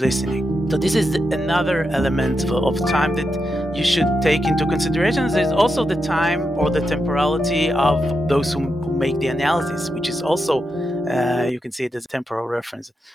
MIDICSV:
0, 0, Header, 1, 2, 480
1, 0, Start_track
1, 0, Key_signature, -3, "minor"
1, 0, Tempo, 888889
1, 28, Time_signature, 9, 3, 24, 8
1, 507, Tempo, 832178
1, 1467, Tempo, 927357
1, 2427, Tempo, 860832
1, 3387, Tempo, 826446
1, 6474, End_track
2, 0, Start_track
2, 0, Title_t, "Grand piano"
2, 0, Program_c, 0, 0
2, 25, Note_on_c, 0, 36, 34
2, 130, Control_c, 0, 64, 127
2, 147, Note_on_c, 0, 67, 27
2, 264, Note_on_c, 0, 51, 28
2, 340, Note_off_c, 0, 67, 0
2, 377, Note_on_c, 0, 67, 28
2, 457, Note_off_c, 0, 51, 0
2, 495, Note_on_c, 0, 51, 28
2, 577, Note_off_c, 0, 67, 0
2, 623, Note_on_c, 0, 67, 30
2, 700, Note_off_c, 0, 51, 0
2, 741, Note_on_c, 0, 74, 33
2, 822, Note_off_c, 0, 67, 0
2, 869, Note_on_c, 0, 62, 31
2, 939, Note_off_c, 0, 74, 0
2, 981, Note_on_c, 0, 51, 30
2, 1060, Note_off_c, 0, 62, 0
2, 1085, Note_off_c, 0, 36, 0
2, 1104, Note_off_c, 0, 51, 0
2, 1110, Note_on_c, 0, 36, 39
2, 1121, Control_c, 0, 64, 0
2, 1219, Note_on_c, 0, 69, 34
2, 1226, Control_c, 0, 64, 127
2, 1343, Note_on_c, 0, 53, 37
2, 1414, Note_off_c, 0, 69, 0
2, 1458, Note_on_c, 0, 69, 39
2, 1532, Note_off_c, 0, 53, 0
2, 1572, Note_on_c, 0, 53, 35
2, 1573, Note_on_c, 0, 77, 32
2, 1589, Note_on_c, 0, 86, 31
2, 1605, Note_on_c, 0, 93, 31
2, 1616, Note_on_c, 0, 98, 33
2, 1644, Note_off_c, 0, 69, 0
2, 1686, Note_on_c, 0, 69, 42
2, 1764, Note_off_c, 0, 53, 0
2, 1813, Note_on_c, 0, 74, 38
2, 1890, Note_off_c, 0, 69, 0
2, 1943, Note_on_c, 0, 62, 39
2, 2023, Note_off_c, 0, 74, 0
2, 2075, Note_on_c, 0, 53, 33
2, 2147, Note_off_c, 0, 62, 0
2, 2173, Note_off_c, 0, 77, 0
2, 2176, Note_off_c, 0, 36, 0
2, 2181, Note_off_c, 0, 86, 0
2, 2189, Note_off_c, 0, 93, 0
2, 2191, Note_on_c, 0, 77, 56
2, 2195, Note_off_c, 0, 98, 0
2, 2196, Note_off_c, 0, 53, 0
2, 2197, Note_on_c, 0, 36, 34
2, 2207, Control_c, 0, 64, 0
2, 2307, Control_c, 0, 64, 127
2, 2315, Note_on_c, 0, 65, 26
2, 2422, Note_on_c, 0, 79, 58
2, 2424, Note_off_c, 0, 77, 0
2, 2428, Note_on_c, 0, 51, 26
2, 2502, Note_off_c, 0, 65, 0
2, 2548, Note_on_c, 0, 65, 27
2, 2622, Note_off_c, 0, 51, 0
2, 2667, Note_on_c, 0, 51, 27
2, 2741, Note_off_c, 0, 65, 0
2, 2795, Note_on_c, 0, 65, 28
2, 2860, Note_off_c, 0, 51, 0
2, 2906, Note_off_c, 0, 79, 0
2, 2913, Note_on_c, 0, 75, 55
2, 2920, Note_on_c, 0, 70, 30
2, 2984, Note_off_c, 0, 65, 0
2, 3033, Note_on_c, 0, 62, 29
2, 3106, Note_off_c, 0, 70, 0
2, 3158, Note_on_c, 0, 51, 26
2, 3223, Note_off_c, 0, 62, 0
2, 3268, Note_on_c, 0, 62, 27
2, 3345, Note_off_c, 0, 51, 0
2, 3383, Note_on_c, 0, 74, 50
2, 3388, Note_on_c, 0, 65, 27
2, 3390, Note_off_c, 0, 75, 0
2, 3461, Note_off_c, 0, 62, 0
2, 3514, Note_on_c, 0, 62, 27
2, 3584, Note_off_c, 0, 65, 0
2, 3609, Note_off_c, 0, 36, 0
2, 3629, Note_off_c, 0, 74, 0
2, 3630, Note_on_c, 0, 72, 48
2, 3634, Note_off_c, 0, 62, 0
2, 3635, Note_on_c, 0, 34, 37
2, 3643, Control_c, 0, 64, 0
2, 3745, Control_c, 0, 64, 127
2, 3754, Note_on_c, 0, 65, 27
2, 3867, Note_on_c, 0, 53, 29
2, 3941, Note_off_c, 0, 65, 0
2, 3989, Note_on_c, 0, 65, 27
2, 4057, Note_off_c, 0, 53, 0
2, 4091, Note_on_c, 0, 74, 53
2, 4099, Note_on_c, 0, 53, 29
2, 4104, Note_off_c, 0, 72, 0
2, 4178, Note_off_c, 0, 65, 0
2, 4221, Note_on_c, 0, 65, 29
2, 4295, Note_off_c, 0, 53, 0
2, 4327, Note_off_c, 0, 34, 0
2, 4337, Note_on_c, 0, 75, 55
2, 4339, Note_off_c, 0, 74, 0
2, 4345, Note_off_c, 0, 65, 0
2, 4345, Note_on_c, 0, 39, 35
2, 4356, Control_c, 0, 64, 0
2, 4446, Control_c, 0, 64, 127
2, 4461, Note_on_c, 0, 65, 27
2, 4590, Note_on_c, 0, 53, 28
2, 4659, Note_off_c, 0, 65, 0
2, 4712, Note_on_c, 0, 65, 30
2, 4784, Note_off_c, 0, 53, 0
2, 4837, Note_on_c, 0, 53, 27
2, 4905, Note_off_c, 0, 65, 0
2, 4951, Note_on_c, 0, 65, 30
2, 5029, Note_off_c, 0, 53, 0
2, 5067, Note_on_c, 0, 67, 33
2, 5148, Note_off_c, 0, 65, 0
2, 5197, Note_on_c, 0, 62, 30
2, 5267, Note_off_c, 0, 67, 0
2, 5327, Note_on_c, 0, 53, 27
2, 5327, Note_on_c, 0, 77, 23
2, 5343, Note_on_c, 0, 86, 22
2, 5357, Note_on_c, 0, 89, 24
2, 5373, Note_on_c, 0, 91, 22
2, 5392, Note_off_c, 0, 62, 0
2, 5443, Note_on_c, 0, 62, 28
2, 5515, Note_off_c, 0, 53, 0
2, 5557, Note_on_c, 0, 65, 29
2, 5631, Note_off_c, 0, 62, 0
2, 5675, Note_on_c, 0, 62, 29
2, 5746, Note_off_c, 0, 65, 0
2, 5793, Note_on_c, 0, 67, 31
2, 5864, Note_off_c, 0, 62, 0
2, 5914, Note_on_c, 0, 62, 29
2, 5982, Note_off_c, 0, 67, 0
2, 6035, Note_on_c, 0, 53, 31
2, 6103, Note_off_c, 0, 62, 0
2, 6149, Note_on_c, 0, 62, 28
2, 6223, Note_off_c, 0, 53, 0
2, 6263, Note_off_c, 0, 75, 0
2, 6274, Note_on_c, 0, 65, 34
2, 6340, Note_off_c, 0, 62, 0
2, 6389, Note_on_c, 0, 67, 32
2, 6462, Note_off_c, 0, 65, 0
2, 6474, Note_off_c, 0, 39, 0
2, 6474, Note_off_c, 0, 67, 0
2, 6474, Note_off_c, 0, 77, 0
2, 6474, Note_off_c, 0, 86, 0
2, 6474, Note_off_c, 0, 89, 0
2, 6474, Note_off_c, 0, 91, 0
2, 6474, End_track
0, 0, End_of_file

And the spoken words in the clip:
listening. So this is another element of time that you should take into consideration. There's also the time or the temporality of those who, who make the analysis, which is also uh, you can see it as temporal reference.